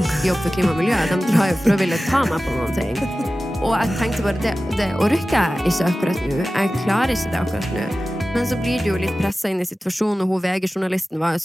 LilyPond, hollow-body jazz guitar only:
\new Staff \with { instrumentName = "Hollow-body jazz guitar" } { \time 4/4 \key b \minor \tempo 4 = 103 <b d' fis' a' b'>8 r4 <d b cis' fis' a'>2 <b cis' e' fis' dis''>8~ | <b cis' e' fis' dis''>4. <b cis' dis' e' gis'>2 <a cis' e' fis' gis'>8~ | <a cis' e' fis' gis'>4. <a cis' e' fis' gis'>2 <b d' e' fis' g'>8~ | <b d' e' fis' g'>4. <b d' e' fis' g'>2 <b cis' d' fis' a'>8 | }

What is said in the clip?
jobb for klima og miljø. De drar jo for å ville ta meg på noen ting. Og jeg tenkte bare det, det orker jeg ikke akkurat nå. Jeg klarer ikke det akkurat nå. Men så blir du jo litt pressa inn i situasjonen, og hun VG-journalisten var jo